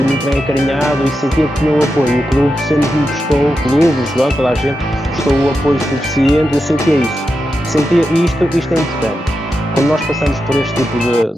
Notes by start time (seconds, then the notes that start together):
Already playing: A1 E3 C5
0.04 G3 C4 E4 G4, closed hi-hat
0.09 G3 D5
0.20 closed hi-hat
0.29 C2 C3 E3 G3 E4 G4, kick, closed hi-hat
0.35 E5
0.55 G3 E4 G4, snare, closed hi-hat
0.59 G5
0.80 C3 E3 G3 C4 E4 G4, snare, closed hi-hat
1.05 G3 C4 G4, closed hi-hat
1.30 A1 A2 E3 G3 C4 E4 G4 A4, kick, closed hi-hat
1.55 A1 G3 C4 E4 G4 A4, kick, closed hi-hat
1.80 E3 G3 C4 E4 G4 A4, snare, closed hi-hat
2.05 A1 C4 E4 G4 A4 C5, closed hi-hat
2.10 G3
2.30 A1 A2 E3 C4 E4 A4, kick, closed hi-hat
2.55 C4 E4 A4 D5, closed hi-hat
2.81 A2 E3 G3 C4 E4 G4 A4, snare, closed hi-hat
3.07 G3 C4 G4 C5, closed hi-hat
3.20 closed hi-hat
3.30 E2 A2 E3 G3 C4 E4 G4 A4, kick, closed hi-hat
3.56 G1 G3 C4 E4 G4 A4 C5, kick, closed hi-hat
3.68 closed hi-hat
3.80 E3 G3 C4 E4 G4 A4, snare, closed hi-hat
4.04 G3 C4 E4 G4 A4 D5, closed hi-hat
4.18 closed hi-hat
4.30 A1 A2 E3 C4 E4 A4 E5, kick, closed hi-hat
4.55 C4 E4 A4 G5, kick, snare, closed hi-hat
4.79 A1 A2 E3 G3 C4 E4 G4 A4, kick
4.93 kick
5.03 G1 G3 C4 G4, kick
5.18 snare
5.27 G1 G2 D3 F3 G3 B3 D4 G4, kick, crash
5.54 G1 F3 G3 B3 D4 G4, kick, closed hi-hat
5.78 F3 G3 B3 D4 G4, snare, closed hi-hat
6.03 G1 F3 G3 B3 D4 G4 G5, closed hi-hat
6.25 G2 D3 F3 G3 B3 G4 F5, kick, closed hi-hat
6.29 G1
6.52 F3 G3 B3 G4, closed hi-hat
6.77 G2 D3 F3 G3 B3 D4 G4 D5, snare, closed hi-hat
7.01 F3 C4 D4 G4 G5, closed hi-hat
7.16 closed hi-hat
7.26 C2 C3 E3 G3 C4 E4, kick, closed hi-hat
7.30 C4 E4
7.52 A1 G3 C4 E4, kick, closed hi-hat
7.64 closed hi-hat
7.75 E3 G3 C4 E4, snare, closed hi-hat
7.80 G3 C4 E4
7.99 G3 C4 E4, closed hi-hat
8.04 G3 C4 E4
8.15 closed hi-hat
8.25 C2 C3 E3 G3 C4 E4, kick, closed hi-hat
8.50 G3 C4 E4, closed hi-hat
8.73 C3 E3 G3 C4 E4, snare, closed hi-hat
8.77 E3 G3 C4 E4
9.01 G3 C4 E4, closed hi-hat
9.24 A1 A2 E3 G3 A3 C4 E4, kick, closed hi-hat
9.28 C4 E4
9.49 A1 A3 C4 E4, kick, closed hi-hat
9.53 G3
9.75 E3 G3 A3 C4 E4, snare, closed hi-hat
9.99 A1 A3 C4 E4 C5, closed hi-hat
10.04 G3
10.24 A1 A2 E3 A3 C4 E4, kick, closed hi-hat
10.49 A3 C4 E4 D5, closed hi-hat
10.74 A2 E3 G3 A3 C4 E4, snare, closed hi-hat
11.00 G3 C4 E4 C5, closed hi-hat
11.13 closed hi-hat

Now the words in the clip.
e muito bem acarinhado e sentia que tinha o apoio. O clube sempre me prestou, o clube, o João, toda a gente, prestou o apoio suficiente, eu sentia isso. Sentia, e isto, isto é importante. Quando nós passamos por este tipo de,